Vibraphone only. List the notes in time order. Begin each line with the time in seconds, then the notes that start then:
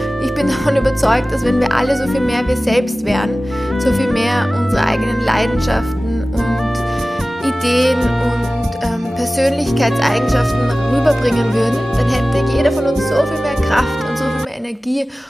Already playing: E4 F#4 A4 C5
1.39 D4 F#4
1.44 A4 B4
2.43 D4 F#4 A4 B4
3.04 D4 E4 G4
3.11 B4
4.69 C4 E4
4.73 G4 B5
5.51 C4 D#4 G4
5.57 A4
6.35 C4 D4 F4
6.41 A5
9.64 C#4 F4 G4
9.70 A#4
12.12 C#4 F4 G4 A#4
12.35 A#5
12.53 C#4 F4 G4 C5 G5
12.92 D4 A#4 G5
12.99 C5